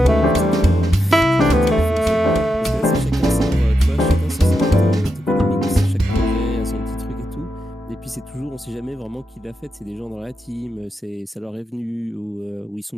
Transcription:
0.04 0.33 D2 medium
0.04 0.21 D#3 medium
0.04 0.21 G#3 medium
0.04 0.40 A3 medium
0.04 0.21 C#4 medium
0.04 0.21 F#4 medium
0.04 0.21 B4 medium
0.04 ride medium
0.23 0.85 E3 medium
0.23 0.85 A3 medium
0.23 0.85 D4 medium
0.23 0.85 G4 medium
0.23 0.86 C5 medium
0.35 0.63 E2 medium
0.35 hi-hat pedal medium
0.35 ride medium
0.39 0.66 G3 medium
0.53 snare soft
0.53 ride soft
0.63 0.91 F2 medium
0.63 ride medium
0.82 snare soft
0.92 1.20 G2 medium
0.92 hi-hat pedal medium
0.92 ride medium
1.11 1.42 E4 loud
1.11 snare soft
1.11 ride soft
1.20 1.49 C2 medium
1.20 ride medium
1.39 1.77 E3 medium
1.39 1.77 A3 medium
1.39 1.77 D4 medium
1.39 1.54 D4 medium
1.39 1.77 G4 medium
1.39 1.77 C5 medium
1.39 snare soft
1.49 1.78 D2 medium
1.49 1.69 B3 medium
1.49 hi-hat pedal medium
1.49 ride medium
1.67 ride medium
1.71 3.21 A3 medium
1.78 2.06 E2 medium
1.96 ride soft
2.06 2.35 F2 medium
2.06 hi-hat pedal soft
2.06 ride medium
2.24 2.35 E3 medium
2.24 2.35 A3 medium
2.24 2.35 D4 medium
2.24 2.35 G4 soft
2.24 2.35 C5 medium
2.35 2.52 D2 medium
2.35 ride medium
2.54 muted upright bass stroke soft
2.65 2.82 B1 medium
2.65 hi-hat pedal medium
2.65 ride medium
2.83 2.93 E3 medium
2.83 2.93 A3 medium
2.83 2.93 D4 medium
2.83 2.93 G4 medium
2.83 2.93 C5 medium
2.83 muted upright bass stroke soft
2.93 3.22 C2 medium
2.93 snare soft
3.12 snare soft
3.23 3.51 A1 medium
3.23 3.52 F3 soft
3.23 3.52 B3 soft
3.23 3.52 E4 soft
3.23 3.52 A4 soft
3.23 3.52 D5 medium
3.23 snare medium
3.23 hi-hat pedal medium
3.40 snare medium
3.51 3.80 C2 medium
3.51 kick medium
3.51 crash medium
3.80 4.09 D2 medium
3.80 hi-hat pedal medium
3.80 ride medium
3.98 4.09 E3 medium
3.98 4.09 A3 medium
3.98 4.09 D4 medium
3.98 4.09 G4 medium
3.98 4.09 C5 medium
3.98 snare soft
4.10 4.39 E2 medium
4.10 ride medium
4.29 snare soft
4.40 4.58 F2 medium
4.40 4.58 D#3 soft
4.40 4.58 G#3 soft
4.40 4.58 C#4 soft
4.40 4.58 F#4 soft
4.40 4.58 B4 medium
4.40 hi-hat pedal medium
4.40 ride medium
4.50 snare soft
4.59 4.88 E3 medium
4.59 4.88 A3 medium
4.59 4.88 D4 medium
4.59 4.88 G4 soft
4.59 4.89 C5 medium
4.59 muted upright bass stroke soft
4.59 snare soft
4.59 ride soft
4.71 5.04 G2 medium
4.71 4.90 F3 medium
4.71 4.90 B3 medium
4.71 4.90 E4 soft
4.71 4.90 A4 medium
4.71 4.91 D5 medium
4.71 ride medium
4.92 snare soft
5.04 5.38 E2 medium
5.04 hi-hat pedal medium
5.04 mid tom soft
5.27 5.74 D3 medium
5.27 5.74 G3 medium
5.27 5.74 C4 medium
5.27 5.74 F4 medium
5.27 5.74 B4 medium
5.39 5.75 F2 medium
5.39 floor tom medium
5.61 snare medium
5.76 6.14 G2 medium
5.76 snare soft
5.76 hi-hat pedal medium
6.00 kick medium
6.00 crash medium
6.09 10.79 A2 medium
6.09 10.83 A3 soft
6.15 10.82 A1 medium
6.15 10.86 C4 medium
6.15 10.89 E4 medium
6.15 kick soft
6.15 crash medium
6.22 10.92 E5 medium

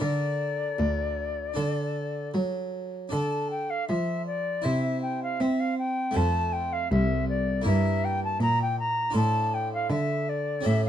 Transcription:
0.00 0.75 D3 soft
0.00 0.75 D3 medium
0.00 1.51 D4 soft
0.00 1.52 A#4 soft
0.00 2.30 D5 medium
0.78 1.52 D2 soft
0.78 1.53 D2 medium
1.54 2.30 D3 soft
1.54 2.31 D3 soft
1.54 3.07 D4 soft
1.54 3.08 A4 soft
2.34 3.08 F#3 soft
2.34 3.08 F#3 medium
3.09 3.85 D3 soft
3.09 3.85 D3 medium
3.09 4.59 D4 soft
3.09 4.60 A4 soft
3.09 3.48 A5 medium
3.50 3.71 G5 medium
3.70 3.87 F5 medium
3.88 4.61 F3 soft
3.88 4.61 F3 medium
3.88 4.25 E5 medium
4.27 4.66 D5 medium
4.62 5.36 C3 soft
4.62 5.37 C3 medium
4.62 6.10 E4 soft
4.62 6.11 C5 soft
4.62 5.01 E5 medium
5.02 5.21 G5 medium
5.23 5.42 F5 medium
5.40 6.12 C4 soft
5.40 6.12 C4 medium
5.40 5.61 E5 medium
5.60 5.78 F5 medium
5.78 6.18 G5 medium
6.11 7.60 A3 soft
6.11 7.60 F4 soft
6.11 7.61 C5 soft
6.16 6.87 F2 soft
6.16 6.87 F2 medium
6.16 6.54 A5 medium
6.53 6.74 G5 medium
6.73 6.91 F5 medium
6.91 7.62 C2 medium
6.91 7.62 C2 soft
6.91 7.28 E5 medium
7.29 7.65 D5 medium
7.62 8.36 G2 medium
7.62 9.09 A#3 soft
7.62 9.09 E4 soft
7.62 9.10 A#4 soft
7.66 8.36 G2 medium
7.66 8.06 E5 medium
8.04 8.22 G5 medium
8.24 8.41 A5 medium
8.40 9.10 A#2 medium
8.40 9.11 A#2 soft
8.40 8.59 A#5 medium
8.62 8.79 G5 medium
8.79 9.15 A#5 medium
9.10 10.59 D4 soft
9.10 10.60 F4 soft
9.10 10.60 A4 soft
9.14 9.86 A2 medium
9.14 9.86 A2 soft
9.14 9.55 A5 medium
9.54 9.72 G5 medium
9.74 9.91 F5 medium
9.90 10.61 D3 soft
9.90 10.61 D3 medium
9.90 10.31 E5 medium
10.29 10.67 D5 medium
10.61 10.88 C#4 soft
10.61 10.88 G4 soft
10.61 10.88 A4 soft
10.65 10.88 A2 soft
10.65 10.88 A2 medium
10.65 10.84 E5 medium

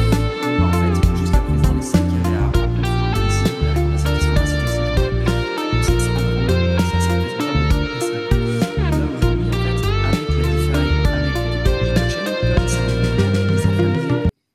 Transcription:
0.00 0.25 A1 medium
0.00 0.93 A4 medium
0.12 0.35 D4 medium
0.12 snare loud
0.12 closed hi-hat medium
0.42 0.65 D4 medium
0.42 closed hi-hat medium
0.58 0.99 F2 medium
0.73 1.19 F4 medium
0.73 closed hi-hat medium
0.93 1.90 G4 medium
1.03 1.31 F2 medium
1.03 kick loud
1.03 snare soft
1.03 closed hi-hat medium
1.33 1.56 D4 medium
1.33 kick medium
1.33 closed hi-hat medium
1.48 1.76 D2 medium
1.64 1.87 C4 medium
1.64 kick medium
1.64 closed hi-hat medium
1.94 2.35 F2 medium
1.94 2.17 D4 medium
1.94 snare medium
1.94 closed hi-hat medium
2.24 2.47 F4 medium
2.24 closed hi-hat medium
2.39 2.53 C2 medium
2.54 3.11 A#1 medium
2.54 3.00 F4 medium
2.54 2.62 A#4 medium
2.54 kick medium
2.54 closed hi-hat medium
2.83 3.13 G4 medium
2.83 closed hi-hat medium
3.14 3.43 G1 medium
3.14 3.61 G4 medium
3.14 3.71 A4 medium
3.14 closed hi-hat medium
3.45 snare medium
3.45 closed hi-hat medium
3.61 4.17 D2 medium
3.76 3.99 F4 medium
3.76 closed hi-hat soft
4.06 4.29 D4 medium
4.06 4.37 A#4 medium
4.06 closed hi-hat medium
4.21 4.66 D2 medium
4.36 4.59 D4 medium
4.36 4.99 D5 loud
4.36 kick loud
4.36 closed hi-hat medium
4.66 5.08 A#1 medium
4.66 4.90 F4 medium
4.66 closed hi-hat medium
4.97 5.20 G4 medium
4.97 5.05 C5 medium
4.97 kick medium
4.97 snare soft
4.97 closed hi-hat medium
5.12 5.39 A#1 medium
5.27 5.50 F4 medium
5.27 5.56 A#4 medium
5.27 snare medium
5.27 closed hi-hat medium
5.57 5.80 D#4 medium
5.57 5.86 A4 medium
5.57 closed hi-hat medium
5.72 5.86 A#1 medium
5.88 6.45 A#1 medium
5.88 6.34 F4 medium
5.88 6.48 A#4 medium
5.88 kick medium
5.88 closed hi-hat medium
6.18 closed hi-hat medium
6.48 6.90 F2 medium
6.48 6.95 G4 medium
6.48 6.78 C5 medium
6.48 closed hi-hat medium
6.78 7.40 A#4 medium
6.78 snare medium
6.78 closed hi-hat medium
6.93 7.21 F2 medium
7.10 7.33 F4 medium
7.10 closed hi-hat medium
7.40 7.63 D4 medium
7.40 7.71 A4 medium
7.40 closed hi-hat medium
7.54 7.82 D2 medium
7.70 7.93 D4 medium
7.70 8.89 A#4 medium
7.70 kick loud
7.70 closed hi-hat medium
8.01 8.24 F4 medium
8.01 closed hi-hat medium
8.31 8.59 A#2 medium
8.31 8.54 G4 medium
8.31 kick medium
8.31 closed hi-hat medium
8.62 8.85 F4 medium
8.62 snare loud
8.62 closed hi-hat medium
8.77 9.04 D2 medium
8.92 9.15 D#4 medium
8.92 snare soft
8.92 closed hi-hat medium
9.22 9.79 A#1 medium
9.22 9.69 F4 medium
9.22 9.30 A#4 medium
9.22 kick medium
9.22 closed hi-hat medium
9.52 9.81 G4 medium
9.52 closed hi-hat medium
9.83 10.11 G1 medium
9.83 10.29 G4 medium
9.83 10.75 A4 medium
9.83 closed hi-hat medium
10.13 snare loud
10.13 closed hi-hat medium
10.28 10.85 D2 medium
10.44 10.67 F4 medium
10.44 closed hi-hat soft
10.74 10.97 D4 medium
10.74 11.03 A#4 medium
10.74 closed hi-hat medium
10.90 11.35 D2 medium
11.05 11.28 D4 medium
11.05 11.68 D5 medium
11.05 kick medium
11.05 closed hi-hat medium
11.35 11.77 A#1 medium
11.35 11.58 F4 medium
11.35 closed hi-hat medium
11.65 11.88 G4 medium
11.65 11.98 C5 medium
11.65 kick medium
11.65 closed hi-hat medium
11.81 12.09 A#1 medium
11.96 12.19 F4 medium
11.96 12.28 D5 medium
11.96 snare medium
11.96 closed hi-hat medium
12.26 12.50 D#4 medium
12.26 12.55 C5 medium
12.26 closed hi-hat medium
12.42 12.56 A#1 medium
12.57 13.14 A#1 medium
12.57 13.03 F4 medium
12.57 14.29 A#4 medium
12.57 kick loud
12.57 snare soft
12.72 snare soft
12.88 snare medium
13.03 snare soft
13.18 13.60 G2 medium
13.18 13.64 G4 medium
13.18 snare medium
13.33 snare medium
13.49 high tom medium
13.64 13.91 G2 medium
13.64 high tom medium
13.79 14.02 F4 medium
13.79 high tom medium
13.95 high tom medium
14.09 14.29 D4 medium
14.09 mid tom medium
14.25 14.29 F2 medium
14.25 mid tom medium

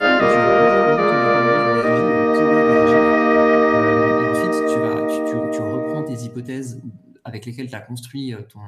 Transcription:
0.00 0.11 G#2 medium
0.00 0.20 D5 loud
0.00 0.21 F5 loud
0.06 0.19 C4 medium
0.06 0.20 F4 medium
0.19 0.88 A#2 medium
0.19 0.33 G3 medium
0.19 0.36 G4 medium
0.19 0.97 A#4 loud
0.19 1.00 D#5 loud
0.31 0.46 A#3 medium
0.31 0.48 A#4 medium
0.44 0.59 G3 medium
0.44 0.60 G4 medium
0.58 0.71 A#3 medium
0.58 0.71 A#4 medium
0.71 0.85 G3 medium
0.71 0.86 G4 medium
0.84 0.97 A#3 medium
0.84 0.97 A#4 medium
0.97 1.73 A#2 medium
0.97 1.13 G#3 medium
0.97 1.13 G#4 medium
0.97 1.82 A#4 medium
0.97 1.82 D5 loud
1.11 1.26 A#3 medium
1.11 1.26 A#4 medium
1.24 1.41 G#3 medium
1.24 1.41 G#4 medium
1.39 1.53 A#3 medium
1.39 1.52 A#4 medium
1.53 1.69 G#3 medium
1.53 1.69 G#4 medium
1.68 1.82 A#3 medium
1.68 1.82 A#4 medium
1.82 6.04 D#3 medium
1.82 6.03 A#3 medium
1.82 6.03 G4 medium
1.82 6.03 D#5 loud
1.82 6.04 D#5 medium

